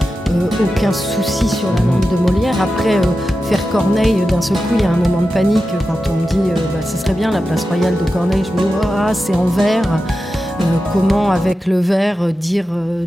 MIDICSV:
0, 0, Header, 1, 6, 480
1, 0, Start_track
1, 0, Key_signature, 4, "minor"
1, 0, Tempo, 504202
1, 968, Time_signature, 4, 2, 24, 8
1, 10975, End_track
2, 0, Start_track
2, 0, Title_t, "FM electric piano"
2, 0, Program_c, 0, 5
2, 0, Control_c, 0, 64, 127
2, 0, Note_on_c, 0, 45, 78
2, 0, Note_on_c, 0, 64, 91
2, 0, Note_on_c, 0, 66, 81
2, 0, Note_on_c, 0, 69, 82
2, 0, Note_on_c, 0, 73, 80
2, 0, Note_on_c, 0, 76, 97
2, 726, Note_off_c, 0, 64, 0
2, 726, Note_on_c, 0, 64, 88
2, 728, Note_on_c, 0, 68, 85
2, 730, Note_on_c, 0, 71, 86
2, 731, Note_off_c, 0, 73, 0
2, 731, Note_on_c, 0, 73, 91
2, 733, Note_on_c, 0, 49, 81
2, 736, Note_off_c, 0, 76, 0
2, 736, Note_on_c, 0, 76, 101
2, 739, Control_c, 0, 64, 0
2, 742, Note_off_c, 0, 66, 0
2, 744, Note_off_c, 0, 69, 0
2, 748, Note_off_c, 0, 45, 0
2, 913, Control_c, 0, 64, 127
2, 1412, Note_off_c, 0, 49, 0
2, 1535, Note_off_c, 0, 64, 0
2, 1536, Note_off_c, 0, 68, 0
2, 1537, Note_off_c, 0, 71, 0
2, 1538, Note_off_c, 0, 73, 0
2, 1540, Note_off_c, 0, 76, 0
2, 2646, Note_on_c, 0, 64, 88
2, 2649, Note_on_c, 0, 68, 82
2, 2651, Note_on_c, 0, 71, 86
2, 2652, Note_on_c, 0, 49, 75
2, 2656, Note_on_c, 0, 73, 82
2, 2657, Note_on_c, 0, 76, 99
2, 2851, Note_off_c, 0, 64, 0
2, 2853, Note_off_c, 0, 68, 0
2, 2854, Note_off_c, 0, 71, 0
2, 2856, Note_off_c, 0, 73, 0
2, 2857, Note_off_c, 0, 76, 0
2, 2886, Note_on_c, 0, 64, 89
2, 2889, Note_on_c, 0, 68, 83
2, 2891, Note_on_c, 0, 71, 79
2, 2893, Note_on_c, 0, 73, 87
2, 2897, Note_on_c, 0, 76, 102
2, 3332, Note_off_c, 0, 49, 0
2, 3696, Note_off_c, 0, 64, 0
2, 3697, Note_off_c, 0, 68, 0
2, 3698, Note_off_c, 0, 71, 0
2, 3699, Note_off_c, 0, 73, 0
2, 3701, Note_off_c, 0, 76, 0
2, 4329, Note_on_c, 0, 80, 72
2, 4336, Note_on_c, 0, 75, 63
2, 4557, Note_off_c, 0, 80, 0
2, 4560, Note_off_c, 0, 75, 0
2, 4568, Note_on_c, 0, 76, 70
2, 4574, Note_on_c, 0, 71, 59
2, 4799, Note_off_c, 0, 76, 0
2, 4804, Note_on_c, 0, 52, 53
2, 4809, Note_on_c, 0, 59, 51
2, 4811, Note_on_c, 0, 76, 106
2, 4817, Note_on_c, 0, 51, 63
2, 4820, Control_c, 0, 64, 0
2, 4982, Control_c, 0, 64, 127
2, 5028, Note_off_c, 0, 71, 0
2, 5256, Note_off_c, 0, 76, 0
2, 5288, Note_on_c, 0, 73, 91
2, 5490, Note_off_c, 0, 52, 0
2, 5493, Note_off_c, 0, 59, 0
2, 5497, Note_off_c, 0, 51, 0
2, 5610, Note_on_c, 0, 71, 84
2, 5618, Note_off_c, 0, 73, 0
2, 5766, Note_on_c, 0, 68, 79
2, 5774, Note_off_c, 0, 71, 0
2, 6088, Note_on_c, 0, 66, 65
2, 6097, Note_off_c, 0, 68, 0
2, 6311, Note_off_c, 0, 66, 0
2, 6726, Note_on_c, 0, 68, 80
2, 6743, Control_c, 0, 64, 0
2, 6882, Control_c, 0, 64, 127
2, 6956, Note_on_c, 0, 54, 54
2, 6960, Note_on_c, 0, 57, 48
2, 6965, Note_on_c, 0, 69, 74
2, 6967, Note_on_c, 0, 61, 59
2, 6975, Note_off_c, 0, 68, 0
2, 7190, Note_off_c, 0, 69, 0
2, 7202, Note_on_c, 0, 71, 89
2, 7441, Note_on_c, 0, 69, 90
2, 7453, Note_off_c, 0, 71, 0
2, 7926, Note_on_c, 0, 71, 90
2, 7939, Note_off_c, 0, 69, 0
2, 8166, Note_on_c, 0, 73, 105
2, 8175, Note_off_c, 0, 71, 0
2, 8335, Note_off_c, 0, 73, 0
2, 8344, Note_on_c, 0, 70, 69
2, 8364, Note_off_c, 0, 54, 0
2, 8366, Note_off_c, 0, 57, 0
2, 8370, Note_off_c, 0, 61, 0
2, 8406, Note_off_c, 0, 70, 0
2, 8406, Note_on_c, 0, 51, 57
2, 8410, Note_on_c, 0, 56, 53
2, 8412, Note_on_c, 0, 71, 95
2, 8415, Note_on_c, 0, 57, 51
2, 8417, Note_on_c, 0, 61, 61
2, 8419, Control_c, 0, 64, 0
2, 8592, Control_c, 0, 64, 127
2, 8736, Note_off_c, 0, 51, 0
2, 8737, Note_off_c, 0, 56, 0
2, 8740, Note_off_c, 0, 57, 0
2, 8742, Note_off_c, 0, 61, 0
2, 8857, Note_off_c, 0, 71, 0
2, 9131, Note_on_c, 0, 75, 94
2, 9367, Note_on_c, 0, 56, 46
2, 9368, Note_on_c, 0, 51, 49
2, 9371, Note_on_c, 0, 57, 45
2, 9374, Note_on_c, 0, 61, 56
2, 9375, Note_on_c, 0, 78, 95
2, 9377, Note_off_c, 0, 75, 0
2, 9584, Note_off_c, 0, 51, 0
2, 9584, Note_off_c, 0, 56, 0
2, 9586, Note_off_c, 0, 57, 0
2, 9588, Note_off_c, 0, 61, 0
2, 9595, Note_off_c, 0, 78, 0
2, 9611, Note_on_c, 0, 80, 99
2, 9853, Note_on_c, 0, 73, 98
2, 9857, Note_off_c, 0, 80, 0
2, 10297, Note_off_c, 0, 73, 0
2, 10334, Note_on_c, 0, 75, 92
2, 10569, Note_on_c, 0, 73, 98
2, 10578, Note_off_c, 0, 75, 0
2, 10582, Control_c, 0, 64, 0
2, 10749, Control_c, 0, 64, 127
2, 10809, Note_on_c, 0, 71, 82
2, 10816, Note_off_c, 0, 73, 0
2, 10975, Note_off_c, 0, 71, 0
2, 10975, End_track
3, 0, Start_track
3, 0, Title_t, "Analog polysynth"
3, 0, Program_c, 1, 90
3, 488, Note_on_c, 1, 57, 100
3, 490, Note_on_c, 1, 66, 100
3, 491, Note_on_c, 1, 73, 111
3, 601, Note_off_c, 1, 57, 0
3, 601, Note_off_c, 1, 66, 0
3, 602, Note_off_c, 1, 73, 0
3, 620, Note_on_c, 1, 64, 97
3, 620, Note_on_c, 1, 71, 112
3, 621, Note_on_c, 1, 56, 91
3, 951, Note_off_c, 1, 56, 0
3, 951, Note_off_c, 1, 64, 0
3, 951, Note_off_c, 1, 71, 0
3, 2411, Note_on_c, 1, 71, 109
3, 2412, Note_on_c, 1, 56, 100
3, 2412, Note_on_c, 1, 64, 98
3, 2522, Note_off_c, 1, 71, 0
3, 2523, Note_off_c, 1, 56, 0
3, 2523, Note_off_c, 1, 64, 0
3, 2539, Note_on_c, 1, 64, 97
3, 2540, Note_on_c, 1, 56, 100
3, 2540, Note_on_c, 1, 71, 103
3, 2870, Note_off_c, 1, 64, 0
3, 2871, Note_off_c, 1, 56, 0
3, 2871, Note_off_c, 1, 71, 0
3, 4325, Note_on_c, 1, 64, 105
3, 4326, Note_on_c, 1, 71, 107
3, 4327, Note_on_c, 1, 56, 102
3, 4439, Note_off_c, 1, 64, 0
3, 4439, Note_off_c, 1, 71, 0
3, 4440, Note_off_c, 1, 56, 0
3, 4453, Note_on_c, 1, 71, 107
3, 4454, Note_on_c, 1, 64, 95
3, 4456, Note_on_c, 1, 56, 96
3, 4787, Note_off_c, 1, 64, 0
3, 4787, Note_off_c, 1, 71, 0
3, 4789, Note_off_c, 1, 56, 0
3, 10975, End_track
4, 0, Start_track
4, 0, Title_t, "Brass ensemble"
4, 0, Program_c, 2, 61
4, 0, Note_on_c, 2, 57, 77
4, 0, Note_on_c, 2, 61, 70
4, 0, Note_on_c, 2, 66, 82
4, 692, Note_off_c, 2, 61, 0
4, 692, Note_off_c, 2, 66, 0
4, 693, Note_off_c, 2, 57, 0
4, 725, Note_on_c, 2, 49, 78
4, 726, Note_on_c, 2, 64, 80
4, 727, Note_on_c, 2, 59, 66
4, 4643, Note_off_c, 2, 49, 0
4, 4643, Note_off_c, 2, 59, 0
4, 4643, Note_off_c, 2, 64, 0
4, 4805, Note_on_c, 2, 76, 80
4, 4811, Note_on_c, 2, 59, 64
4, 4812, Note_on_c, 2, 49, 68
4, 6707, Note_off_c, 2, 76, 0
4, 6711, Note_off_c, 2, 49, 0
4, 6711, Note_off_c, 2, 59, 0
4, 6721, Note_on_c, 2, 51, 73
4, 6723, Note_on_c, 2, 61, 65
4, 6725, Note_on_c, 2, 66, 80
4, 6726, Note_on_c, 2, 54, 63
4, 8388, Note_off_c, 2, 51, 0
4, 8389, Note_off_c, 2, 61, 0
4, 8390, Note_off_c, 2, 66, 0
4, 8403, Note_on_c, 2, 63, 77
4, 8407, Note_on_c, 2, 59, 67
4, 10544, Note_off_c, 2, 63, 0
4, 10546, Note_off_c, 2, 59, 0
4, 10563, Note_on_c, 2, 61, 83
4, 10568, Note_on_c, 2, 56, 74
4, 10975, Note_off_c, 2, 54, 0
4, 10975, Note_off_c, 2, 56, 0
4, 10975, Note_off_c, 2, 61, 0
4, 10975, End_track
5, 0, Start_track
5, 0, Title_t, "Slap bass"
5, 0, Program_c, 3, 36
5, 249, Note_on_c, 3, 33, 105
5, 421, Note_off_c, 3, 33, 0
5, 493, Note_on_c, 3, 33, 95
5, 664, Note_off_c, 3, 33, 0
5, 732, Note_on_c, 3, 37, 99
5, 1076, Note_off_c, 3, 37, 0
5, 1211, Note_on_c, 3, 37, 98
5, 1478, Note_off_c, 3, 37, 0
5, 1688, Note_on_c, 3, 37, 105
5, 1956, Note_off_c, 3, 37, 0
5, 2168, Note_on_c, 3, 37, 100
5, 2341, Note_off_c, 3, 37, 0
5, 2412, Note_on_c, 3, 37, 96
5, 2584, Note_off_c, 3, 37, 0
5, 2655, Note_on_c, 3, 37, 100
5, 2825, Note_off_c, 3, 37, 0
5, 2886, Note_on_c, 3, 37, 101
5, 3060, Note_off_c, 3, 37, 0
5, 3131, Note_on_c, 3, 37, 103
5, 3398, Note_off_c, 3, 37, 0
5, 3618, Note_on_c, 3, 37, 104
5, 3882, Note_off_c, 3, 37, 0
5, 4086, Note_on_c, 3, 37, 99
5, 4260, Note_off_c, 3, 37, 0
5, 4323, Note_on_c, 3, 37, 103
5, 4498, Note_off_c, 3, 37, 0
5, 4567, Note_on_c, 3, 37, 94
5, 4740, Note_off_c, 3, 37, 0
5, 4806, Note_on_c, 3, 37, 99
5, 4979, Note_off_c, 3, 37, 0
5, 5044, Note_on_c, 3, 37, 88
5, 5313, Note_off_c, 3, 37, 0
5, 5525, Note_on_c, 3, 37, 96
5, 5794, Note_off_c, 3, 37, 0
5, 6005, Note_on_c, 3, 37, 94
5, 6179, Note_off_c, 3, 37, 0
5, 6249, Note_on_c, 3, 37, 87
5, 6422, Note_off_c, 3, 37, 0
5, 6486, Note_on_c, 3, 37, 85
5, 6660, Note_off_c, 3, 37, 0
5, 6725, Note_on_c, 3, 39, 101
5, 6899, Note_off_c, 3, 39, 0
5, 6968, Note_on_c, 3, 39, 95
5, 7236, Note_off_c, 3, 39, 0
5, 7445, Note_on_c, 3, 39, 89
5, 7714, Note_off_c, 3, 39, 0
5, 7924, Note_on_c, 3, 39, 96
5, 8098, Note_off_c, 3, 39, 0
5, 8166, Note_on_c, 3, 39, 84
5, 8340, Note_off_c, 3, 39, 0
5, 8405, Note_on_c, 3, 35, 82
5, 8752, Note_off_c, 3, 35, 0
5, 8885, Note_on_c, 3, 35, 103
5, 9154, Note_off_c, 3, 35, 0
5, 9367, Note_on_c, 3, 35, 98
5, 9635, Note_off_c, 3, 35, 0
5, 9846, Note_on_c, 3, 35, 95
5, 10019, Note_off_c, 3, 35, 0
5, 10091, Note_on_c, 3, 35, 90
5, 10263, Note_off_c, 3, 35, 0
5, 10328, Note_on_c, 3, 32, 80
5, 10501, Note_off_c, 3, 32, 0
5, 10566, Note_on_c, 3, 33, 96
5, 10740, Note_off_c, 3, 33, 0
5, 10812, Note_on_c, 3, 33, 87
5, 10975, Note_off_c, 3, 33, 0
5, 10975, End_track
6, 0, Start_track
6, 0, Title_t, "Drums"
6, 10, Note_on_c, 9, 42, 91
6, 11, Note_on_c, 9, 36, 92
6, 105, Note_off_c, 9, 42, 0
6, 106, Note_off_c, 9, 36, 0
6, 146, Note_on_c, 9, 42, 50
6, 242, Note_off_c, 9, 42, 0
6, 249, Note_on_c, 9, 36, 96
6, 250, Note_on_c, 9, 42, 74
6, 344, Note_off_c, 9, 36, 0
6, 346, Note_off_c, 9, 42, 0
6, 381, Note_on_c, 9, 42, 58
6, 476, Note_off_c, 9, 42, 0
6, 487, Note_on_c, 9, 38, 102
6, 487, Note_on_c, 9, 54, 64
6, 582, Note_off_c, 9, 54, 0
6, 583, Note_off_c, 9, 38, 0
6, 618, Note_on_c, 9, 42, 58
6, 713, Note_off_c, 9, 42, 0
6, 728, Note_on_c, 9, 36, 104
6, 728, Note_on_c, 9, 42, 64
6, 823, Note_off_c, 9, 36, 0
6, 823, Note_off_c, 9, 42, 0
6, 859, Note_on_c, 9, 42, 55
6, 955, Note_off_c, 9, 42, 0
6, 967, Note_on_c, 9, 42, 91
6, 1062, Note_off_c, 9, 42, 0
6, 1098, Note_on_c, 9, 42, 45
6, 1193, Note_off_c, 9, 42, 0
6, 1205, Note_on_c, 9, 42, 74
6, 1300, Note_off_c, 9, 42, 0
6, 1339, Note_on_c, 9, 42, 67
6, 1342, Note_on_c, 9, 36, 92
6, 1434, Note_off_c, 9, 42, 0
6, 1437, Note_off_c, 9, 36, 0
6, 1446, Note_on_c, 9, 54, 65
6, 1448, Note_on_c, 9, 38, 107
6, 1541, Note_off_c, 9, 54, 0
6, 1543, Note_off_c, 9, 38, 0
6, 1581, Note_on_c, 9, 42, 50
6, 1677, Note_off_c, 9, 42, 0
6, 1687, Note_on_c, 9, 36, 98
6, 1688, Note_on_c, 9, 42, 86
6, 1782, Note_off_c, 9, 36, 0
6, 1783, Note_off_c, 9, 42, 0
6, 1822, Note_on_c, 9, 42, 55
6, 1917, Note_off_c, 9, 42, 0
6, 1923, Note_on_c, 9, 42, 94
6, 1929, Note_on_c, 9, 36, 96
6, 2019, Note_off_c, 9, 42, 0
6, 2024, Note_off_c, 9, 36, 0
6, 2059, Note_on_c, 9, 42, 52
6, 2154, Note_off_c, 9, 42, 0
6, 2165, Note_on_c, 9, 42, 71
6, 2167, Note_on_c, 9, 36, 95
6, 2260, Note_off_c, 9, 42, 0
6, 2262, Note_off_c, 9, 36, 0
6, 2298, Note_on_c, 9, 42, 60
6, 2393, Note_off_c, 9, 42, 0
6, 2404, Note_on_c, 9, 38, 101
6, 2404, Note_on_c, 9, 54, 65
6, 2499, Note_off_c, 9, 38, 0
6, 2499, Note_off_c, 9, 54, 0
6, 2535, Note_on_c, 9, 42, 58
6, 2630, Note_off_c, 9, 42, 0
6, 2643, Note_on_c, 9, 42, 64
6, 2738, Note_off_c, 9, 42, 0
6, 2779, Note_on_c, 9, 42, 59
6, 2874, Note_off_c, 9, 42, 0
6, 2884, Note_on_c, 9, 42, 88
6, 2887, Note_on_c, 9, 36, 118
6, 2979, Note_off_c, 9, 42, 0
6, 2982, Note_off_c, 9, 36, 0
6, 3017, Note_on_c, 9, 42, 45
6, 3113, Note_off_c, 9, 42, 0
6, 3124, Note_on_c, 9, 42, 76
6, 3130, Note_on_c, 9, 36, 113
6, 3220, Note_off_c, 9, 42, 0
6, 3225, Note_off_c, 9, 36, 0
6, 3259, Note_on_c, 9, 42, 68
6, 3354, Note_off_c, 9, 42, 0
6, 3367, Note_on_c, 9, 54, 64
6, 3368, Note_on_c, 9, 38, 108
6, 3462, Note_off_c, 9, 54, 0
6, 3464, Note_off_c, 9, 38, 0
6, 3501, Note_on_c, 9, 42, 47
6, 3596, Note_off_c, 9, 42, 0
6, 3608, Note_on_c, 9, 42, 87
6, 3703, Note_off_c, 9, 42, 0
6, 3739, Note_on_c, 9, 42, 53
6, 3834, Note_off_c, 9, 42, 0
6, 3846, Note_on_c, 9, 42, 93
6, 3848, Note_on_c, 9, 36, 94
6, 3941, Note_off_c, 9, 42, 0
6, 3943, Note_off_c, 9, 36, 0
6, 3979, Note_on_c, 9, 42, 50
6, 4074, Note_off_c, 9, 42, 0
6, 4086, Note_on_c, 9, 36, 91
6, 4086, Note_on_c, 9, 42, 73
6, 4181, Note_off_c, 9, 36, 0
6, 4181, Note_off_c, 9, 42, 0
6, 4218, Note_on_c, 9, 42, 63
6, 4314, Note_off_c, 9, 42, 0
6, 4328, Note_on_c, 9, 54, 65
6, 4329, Note_on_c, 9, 38, 103
6, 4423, Note_off_c, 9, 54, 0
6, 4424, Note_off_c, 9, 38, 0
6, 4458, Note_on_c, 9, 42, 56
6, 4553, Note_off_c, 9, 42, 0
6, 4564, Note_on_c, 9, 36, 97
6, 4569, Note_on_c, 9, 42, 62
6, 4659, Note_off_c, 9, 36, 0
6, 4665, Note_off_c, 9, 42, 0
6, 4700, Note_on_c, 9, 42, 55
6, 4795, Note_off_c, 9, 42, 0
6, 4806, Note_on_c, 9, 36, 111
6, 4806, Note_on_c, 9, 42, 82
6, 4901, Note_off_c, 9, 36, 0
6, 4901, Note_off_c, 9, 42, 0
6, 4938, Note_on_c, 9, 42, 42
6, 5034, Note_off_c, 9, 42, 0
6, 5046, Note_on_c, 9, 42, 69
6, 5141, Note_off_c, 9, 42, 0
6, 5180, Note_on_c, 9, 42, 62
6, 5275, Note_off_c, 9, 42, 0
6, 5288, Note_on_c, 9, 38, 95
6, 5383, Note_off_c, 9, 38, 0
6, 5419, Note_on_c, 9, 42, 44
6, 5515, Note_off_c, 9, 42, 0
6, 5524, Note_on_c, 9, 36, 86
6, 5526, Note_on_c, 9, 42, 80
6, 5619, Note_off_c, 9, 36, 0
6, 5621, Note_off_c, 9, 42, 0
6, 5659, Note_on_c, 9, 42, 50
6, 5754, Note_off_c, 9, 42, 0
6, 5763, Note_on_c, 9, 42, 84
6, 5765, Note_on_c, 9, 36, 81
6, 5859, Note_off_c, 9, 42, 0
6, 5860, Note_off_c, 9, 36, 0
6, 5897, Note_on_c, 9, 42, 46
6, 5993, Note_off_c, 9, 42, 0
6, 6004, Note_on_c, 9, 36, 90
6, 6005, Note_on_c, 9, 42, 65
6, 6099, Note_off_c, 9, 36, 0
6, 6101, Note_off_c, 9, 42, 0
6, 6137, Note_on_c, 9, 42, 55
6, 6232, Note_off_c, 9, 42, 0
6, 6242, Note_on_c, 9, 38, 93
6, 6337, Note_off_c, 9, 38, 0
6, 6375, Note_on_c, 9, 42, 53
6, 6471, Note_off_c, 9, 42, 0
6, 6487, Note_on_c, 9, 46, 60
6, 6582, Note_off_c, 9, 46, 0
6, 6618, Note_on_c, 9, 42, 54
6, 6713, Note_off_c, 9, 42, 0
6, 6723, Note_on_c, 9, 42, 87
6, 6724, Note_on_c, 9, 36, 110
6, 6819, Note_off_c, 9, 36, 0
6, 6819, Note_off_c, 9, 42, 0
6, 6856, Note_on_c, 9, 42, 42
6, 6951, Note_off_c, 9, 42, 0
6, 6963, Note_on_c, 9, 42, 69
6, 7058, Note_off_c, 9, 42, 0
6, 7097, Note_on_c, 9, 42, 60
6, 7192, Note_off_c, 9, 42, 0
6, 7205, Note_on_c, 9, 38, 99
6, 7300, Note_off_c, 9, 38, 0
6, 7338, Note_on_c, 9, 42, 46
6, 7433, Note_off_c, 9, 42, 0
6, 7445, Note_on_c, 9, 42, 79
6, 7541, Note_off_c, 9, 42, 0
6, 7578, Note_on_c, 9, 42, 49
6, 7673, Note_off_c, 9, 42, 0
6, 7683, Note_on_c, 9, 42, 86
6, 7685, Note_on_c, 9, 36, 87
6, 7778, Note_off_c, 9, 42, 0
6, 7780, Note_off_c, 9, 36, 0
6, 7817, Note_on_c, 9, 42, 44
6, 7912, Note_off_c, 9, 42, 0
6, 7921, Note_on_c, 9, 42, 69
6, 7923, Note_on_c, 9, 36, 85
6, 8017, Note_off_c, 9, 42, 0
6, 8018, Note_off_c, 9, 36, 0
6, 8055, Note_on_c, 9, 42, 56
6, 8151, Note_off_c, 9, 42, 0
6, 8161, Note_on_c, 9, 38, 90
6, 8257, Note_off_c, 9, 38, 0
6, 8293, Note_on_c, 9, 42, 52
6, 8388, Note_off_c, 9, 42, 0
6, 8402, Note_on_c, 9, 46, 60
6, 8403, Note_on_c, 9, 36, 100
6, 8497, Note_off_c, 9, 46, 0
6, 8499, Note_off_c, 9, 36, 0
6, 8536, Note_on_c, 9, 42, 51
6, 8631, Note_off_c, 9, 42, 0
6, 8641, Note_on_c, 9, 42, 81
6, 8736, Note_off_c, 9, 42, 0
6, 8776, Note_on_c, 9, 42, 43
6, 8871, Note_off_c, 9, 42, 0
6, 8882, Note_on_c, 9, 42, 73
6, 8977, Note_off_c, 9, 42, 0
6, 9015, Note_on_c, 9, 42, 62
6, 9110, Note_off_c, 9, 42, 0
6, 9124, Note_on_c, 9, 38, 96
6, 9219, Note_off_c, 9, 38, 0
6, 9256, Note_on_c, 9, 42, 45
6, 9351, Note_off_c, 9, 42, 0
6, 9365, Note_on_c, 9, 36, 87
6, 9365, Note_on_c, 9, 42, 80
6, 9460, Note_off_c, 9, 36, 0
6, 9461, Note_off_c, 9, 42, 0
6, 9497, Note_on_c, 9, 42, 51
6, 9593, Note_off_c, 9, 42, 0
6, 9603, Note_on_c, 9, 42, 84
6, 9607, Note_on_c, 9, 36, 87
6, 9698, Note_off_c, 9, 42, 0
6, 9702, Note_off_c, 9, 36, 0
6, 9737, Note_on_c, 9, 42, 47
6, 9832, Note_off_c, 9, 42, 0
6, 9844, Note_on_c, 9, 36, 89
6, 9844, Note_on_c, 9, 42, 69
6, 9939, Note_off_c, 9, 42, 0
6, 9940, Note_off_c, 9, 36, 0
6, 9978, Note_on_c, 9, 42, 60
6, 10074, Note_off_c, 9, 42, 0
6, 10086, Note_on_c, 9, 38, 95
6, 10181, Note_off_c, 9, 38, 0
6, 10213, Note_on_c, 9, 42, 53
6, 10309, Note_off_c, 9, 42, 0
6, 10326, Note_on_c, 9, 46, 58
6, 10421, Note_off_c, 9, 46, 0
6, 10463, Note_on_c, 9, 42, 53
6, 10558, Note_off_c, 9, 42, 0
6, 10565, Note_on_c, 9, 42, 84
6, 10566, Note_on_c, 9, 36, 109
6, 10660, Note_off_c, 9, 42, 0
6, 10661, Note_off_c, 9, 36, 0
6, 10701, Note_on_c, 9, 42, 42
6, 10797, Note_off_c, 9, 42, 0
6, 10806, Note_on_c, 9, 42, 72
6, 10901, Note_off_c, 9, 42, 0
6, 10938, Note_on_c, 9, 42, 61
6, 10975, Note_off_c, 9, 42, 0
6, 10975, End_track
0, 0, End_of_file